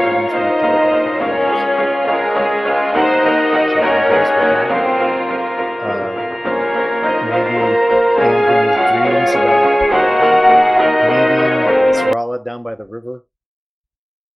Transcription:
Already playing: A#2 C#4 F4 A#4 C#5 F5
0.03 A#1 A#2 C5 F5, taiko
0.31 A#1 A#2 D#4 C5 D#5 F5
0.61 A#1 A#2 C5 F5, taiko
0.77 taiko rim
0.90 A#1 A#2 C5 F5
1.06 taiko rim
1.19 C#2 C#4 G#4 A#4 C#5 F5, taiko
1.35 taiko low-mid
1.48 C#2 G#4 C#5 F5
1.78 C#2 F4 C#5 F5, taiko
2.05 C#2 G#3 G#4 A#4 C#5 F5
2.22 taiko rim
2.36 C#2 G#4 C#5 F5, taiko
2.66 C#2 F4 C#5 F5
2.94 D#2 A#3 D#4 A#4 C5 D#5 F#5, taiko
3.09 taiko low-mid
3.23 D#2 A#4 F#5
3.38 taiko rim
3.52 D#2 F#4 A#4 F#5, taiko
3.81 D#2 C#4 A#4 C#5 F#5
4.10 D#2 G#4 A#4 F#5, taiko
4.26 taiko rim
4.40 D#2 F#4 A#4 F#5
4.55 taiko rim
4.68 F1 F2 A#3 C4 F4 A#4 C5 F5, taiko
4.85 taiko low-mid
4.98 F1 F2 A#4 F5
5.28 F1 F2 A#4 F5, taiko
5.57 F1 F2 A#4 F5
5.86 F1 F2 A#4 F5, taiko
6.02 taiko low-mid
6.16 F1 F2 A#4 F5, taiko low-mid
6.31 taiko low
6.44 A#1 A#2 C#4 A#4 C5 C#5 F5, taiko
6.60 taiko low-mid
6.73 A#1 A#2 C5 F5
7.02 A#1 A#2 D#4 C5 D#5 F5, taiko
7.30 A#1 A#2 F4 C5 F5
7.46 taiko rim
7.59 A#1 A#2 A#4 C5 F5 A#5, taiko
7.89 A#1 A#2 C5 F5
8.17 C#2 C#4 G#4 C#5 F5 G#5, taiko
8.33 taiko low-mid
8.46 C#2 C#5 F5
8.75 C#2 F#4 C#5 F5 F#5, taiko
9.04 C#2 F4 C#5 F5
9.33 C#2 G#4 C#5 F5 G#5, taiko
9.48 taiko rim
9.62 C#2 C#5 F5
9.91 D#2 A#3 F#4 A#4 C5 D#5 F#5, taiko
10.06 taiko low-mid
10.19 D#2 A#4 F#5
10.48 D#2 G#4 A#4 F#5, taiko
10.78 D#2 D#4 A#4 D#5 F#5
10.94 taiko rim
11.07 D#2 A#4 C5 F#5, taiko
11.36 D#2 A#4 C#5 F#5
11.52 taiko rim
11.65 F1 F2 C4 F4 A#4 C5 F5, taiko
11.74 F2
11.81 F2, taiko low-mid
11.89 F2
11.95 F1 F2 A#4 F5
12.03 F2

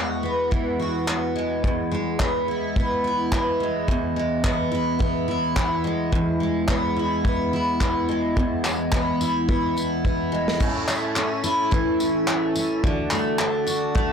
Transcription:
Already playing: E2 E3 G#3 B3 F#4
0.23 B3
0.51 E3, kick
0.79 F#4
1.08 B3, clap
1.36 G#3
1.64 E2, kick
1.91 G#3
2.20 B3, kick, clap
2.48 E4
2.76 B3, kick
3.04 E4
3.32 B3, kick, clap
3.60 G#3
3.88 E2, kick
4.16 G#3
4.44 B3, kick, clap
4.71 E4
4.99 B3, kick
5.28 E4
5.56 B3, kick, clap
5.84 G#3
6.12 E2, kick
6.40 G#3
6.68 B3, kick, clap
6.96 E4
7.25 B3, kick
7.53 E4
7.81 B3, kick, clap
8.09 G#3
8.37 E2, kick
8.65 G#3, clap, tambourine
8.92 B3, kick, clap
9.21 E4, tambourine
9.48 B3, kick
9.76 E4, tambourine
10.05 B3, kick
10.32 G#3
10.48 snare
10.60 A2 C#4 E4 A4, kick, crash
10.88 A3, clap, tambourine
11.16 C#4, clap
11.44 E4, tambourine
11.71 E3, kick
12.00 C#4, tambourine
12.28 A3, clap
12.56 C#4, tambourine
12.83 D3 D4 F#4 A4, kick
13.11 A3, clap, tambourine
13.39 D4, clap
13.66 F#4, tambourine
13.95 A3, kick

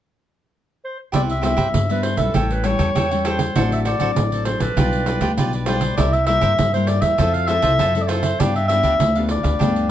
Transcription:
0.85 C5
1.12 C2 C3 G3 B3 E4 G4 B4 C5 D5 E5, pandeiro
1.30 E5, pandeiro
1.42 G3 B3 E4 G4 B4 C5 E5, pandeiro
1.57 G2 G4 B4 C5 E5, pandeiro
1.74 G2, pandeiro
1.89 G3 B3 E4 B4 C5 E5, pandeiro
2.03 C5, pandeiro
2.17 B1 G3 C#4 E4 A4 B4 C5 E5, pandeiro
2.34 A1 A2 G4 A4 C#5 G5, pandeiro
2.50 B4, pandeiro
2.63 G3 C#4 E4 G4 A4 C#5 G5, pandeiro
2.79 E2 G4 A4 C#5 G5, pandeiro
2.95 E2 E3 G4 A4 C#5 G5, pandeiro
3.11 G3 C#4 E4 A4 C#5 G5, pandeiro
3.25 G4 A4 C5 C#5 G5, pandeiro
3.39 A4 C#5 G5, pandeiro
3.55 A1 A2 F#3 C4 D4 F#4 A4 C5 D5, pandeiro
3.72 E5, pandeiro
3.85 F#4 A4 C5 D5, pandeiro
3.99 A1 F#3 C4 D4 F#4 A4 C5 D5, pandeiro
4.15 A1 A2, pandeiro
4.32 A4 C5 D5, pandeiro
4.45 F#3 C4 D4 C5, pandeiro
4.60 A#1 A4 B4 C5 D5, pandeiro
4.77 B1 B2 G3 D4 F4 G4 B4 D5, pandeiro
4.93 pandeiro
5.06 F4 G4 B4 D5, pandeiro
5.20 D2 G3 D4 F4 G4 B4 D5, pandeiro
5.37 B1 B2 F4 G4 B4 D5, pandeiro
5.53 G4 B4 D5, pandeiro
5.66 G3 D4 F4 G4 B4 C5 D5, pandeiro
5.81 G4 B4 D5, pandeiro
5.97 C2 C3 G3 A#3 E4 A#4 C5 D5 E5, pandeiro
6.13 E5, pandeiro
6.26 G3 A#3 E4 A#4 C5 E5, pandeiro
6.41 G2 E4 A#4 C5 E5, pandeiro
6.58 G2, pandeiro
6.74 G3 A#3 E4 A#4 C5 E5, pandeiro
6.87 D5, pandeiro
7.01 E2 A#4 C5 E5, pandeiro
7.18 F2 F3 C4 E4 F4 A4 C5 E5, pandeiro
7.34 F5, pandeiro
7.47 C4 E4 F4 A4 C5 E5, pandeiro
7.62 C2 F4 A4 C5 E5, pandeiro
7.79 F#2 C3 F4 A4 C5 E5, pandeiro
7.95 C4 E4 A4 C5 E5, pandeiro
8.02 D5
8.08 F4 A4 C5 E5, pandeiro
8.22 A4 C5 E5, pandeiro
8.40 G2 F3 B3 D4 G4 B4 D5 F5, pandeiro
8.56 E5, pandeiro
8.68 F3 B3 D4 G4 B4 E5 F5, pandeiro
8.83 D2 D4 G4 B4 F5, pandeiro
9.00 D2 D3, pandeiro
9.15 F3 B3 D4 G4 B4 F5, pandeiro
9.29 D5, pandeiro
9.43 D2 G4 B4 F5, pandeiro
9.59 D2 G2 F3 B3 D4 G4 B4 F5, pandeiro
9.76 pandeiro

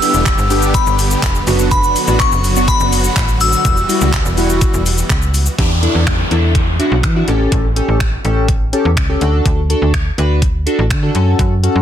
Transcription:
Already playing: D3 G3 B3 G4 E6
0.02 B3 D4 E4, open hi-hat, shaker
0.14 E1, shaker
0.26 kick, clap, closed hi-hat, shaker
0.38 G1, shaker
0.50 B3 D4 G4, open hi-hat, shaker
0.62 shaker
0.74 B5, kick, closed hi-hat, shaker
0.87 G1, shaker
0.99 open hi-hat, shaker
1.11 shaker
1.23 E1, kick, clap, closed hi-hat, shaker
1.35 shaker
1.47 F#1 F#3 B3 D4 F#4, open hi-hat, shaker
1.59 shaker
1.71 B5, kick, closed hi-hat, shaker
1.83 shaker
1.96 open hi-hat, shaker
2.07 A1 B3 D4 F#4, shaker
2.20 C#6, kick, clap, closed hi-hat, shaker
2.32 F#1, shaker
2.44 open hi-hat, shaker
2.56 B3 D4 F#4, shaker
2.68 B5, kick, closed hi-hat, shaker
2.80 F#1, shaker
2.93 open hi-hat, shaker
3.04 shaker
3.16 A1, kick, clap, closed hi-hat, shaker
3.28 shaker
3.41 E6, open hi-hat, shaker
3.53 shaker
3.65 E1 E3 G3 E4 F#4, kick, closed hi-hat, shaker
3.77 shaker
3.89 G3 E4 F#4, open hi-hat, shaker
4.01 C#2, shaker
4.13 kick, clap, closed hi-hat, shaker
4.25 E1, shaker
4.37 G3 E4 F#4, open hi-hat, shaker
4.50 shaker
4.61 kick, closed hi-hat, shaker
4.74 E1, shaker
4.86 open hi-hat, shaker
4.98 shaker
5.10 C#2, kick, clap, closed hi-hat, shaker
5.22 shaker
5.34 open hi-hat, shaker
5.46 shaker
5.58 E2 D4 E4 G4, kick, closed hi-hat, downlifter
5.82 D4 E4 A4, closed hi-hat
5.95 E2
6.07 finger snap, kick, closed hi-hat
6.31 E2 D4 E4 A4, closed hi-hat
6.55 kick, closed hi-hat
6.79 D4 E4 F#4, closed hi-hat
6.92 B1
7.03 E3, finger snap, kick, closed hi-hat
7.16 D4 E4 F#4
7.28 A1 C#4 G4 A4, closed hi-hat
7.52 A1, kick, closed hi-hat
7.76 C#4 G4 A4, closed hi-hat
7.88 A1
8.00 finger snap, kick, closed hi-hat
8.24 A1 C#4 G4 A4, closed hi-hat
8.48 kick, closed hi-hat
8.73 C#4 G4 A4, closed hi-hat
8.85 E2
8.97 C#2, finger snap, kick, closed hi-hat
9.09 C#4 G4 A4
9.21 D2 D4 F#4 A4, closed hi-hat
9.46 D2, kick, closed hi-hat
9.70 D4 F#4 A4, closed hi-hat
9.82 D2
9.94 finger snap, kick, closed hi-hat
10.18 D2 D4 F#4 B4, closed hi-hat
10.42 kick, closed hi-hat
10.66 D4 F#4 A4, closed hi-hat
10.79 A1
10.90 D3, finger snap, kick, closed hi-hat
11.03 D4 F#4 A4
11.15 F#2 C#4 F#4 A4, closed hi-hat
11.39 F#2, kick, closed hi-hat
11.63 C#4 F#4 A4, closed hi-hat
11.75 F#2

